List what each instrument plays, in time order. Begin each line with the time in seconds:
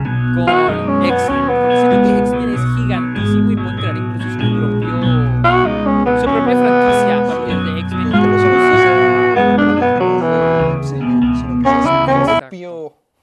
0.05 upright bass B1, clean electric guitar B2 F#3
0.47 clean electric guitar B2 F#3, tenor saxophone F#4, muted upright bass stroke
0.67 upright bass F#2, clean electric guitar B2 G#3, tenor saxophone D#4
0.88 tenor saxophone C#4
1.08 clean electric guitar B2 F#3, tenor saxophone B3
1.28 upright bass D#2, clean electric guitar B2 F#3, tenor saxophone C#4
1.49 tenor saxophone B3
1.70 clean electric guitar B2 F#3, muted upright bass stroke
1.90 upright bass C#2, clean electric guitar B2 G#3
2.33 clean electric guitar B2 F#3
2.53 upright bass B1, clean electric guitar B2 F#3
2.94 clean electric guitar B2 F#3, muted upright bass stroke
3.15 upright bass G#1, clean electric guitar B2 G#3
3.57 clean electric guitar B2 F#3
3.77 upright bass A1, clean electric guitar B2 F#3
4.19 clean electric guitar B2 F#3
4.39 upright bass A#1, clean electric guitar B2 G#3
4.82 clean electric guitar B2 F#3
5.01 upright bass B1, clean electric guitar B2 F#3
5.44 clean electric guitar B2 F#3, tenor saxophone F#4
5.64 upright bass C#2, clean electric guitar B2 G#3, tenor saxophone D#4
5.86 tenor saxophone C#4
6.06 clean electric guitar B2 F#3, tenor saxophone B3
6.25 upright bass D#2, clean electric guitar B2 F#3, tenor saxophone C#4
6.46 tenor saxophone B3
6.68 clean electric guitar B2 F#3
6.86 upright bass E2, clean electric guitar B2 G#3
7.30 clean electric guitar B2 F#3
7.48 upright bass F#2, clean electric guitar B2 F#3
7.91 clean electric guitar B2 F#3
8.10 upright bass G#2, clean electric guitar B2 G#3, tenor saxophone F#4
8.52 clean electric guitar B2 F#3, muted upright bass stroke
8.72 upright bass A2, clean electric guitar B2 F#3
9.14 clean electric guitar B2 F#3
9.34 upright bass F#2, clean electric guitar B2 G#3, tenor saxophone B3
9.58 tenor saxophone D4
9.76 clean electric guitar B2 F#3
9.81 tenor saxophone B3
9.96 upright bass E2, clean electric guitar E2 B2
10.00 tenor saxophone F#3
10.21 tenor saxophone E3
10.39 clean electric guitar E2 B2
10.58 upright bass D2, clean electric guitar E2 C#3
11.00 clean electric guitar E2 B2
11.21 upright bass C#2, clean electric guitar E2 B2
11.63 clean electric guitar E2 B2, tenor saxophone C#4
11.83 upright bass D2, clean electric guitar E2 C#3, tenor saxophone E4
12.07 tenor saxophone C#4
12.26 clean electric guitar E2 B2, tenor saxophone E4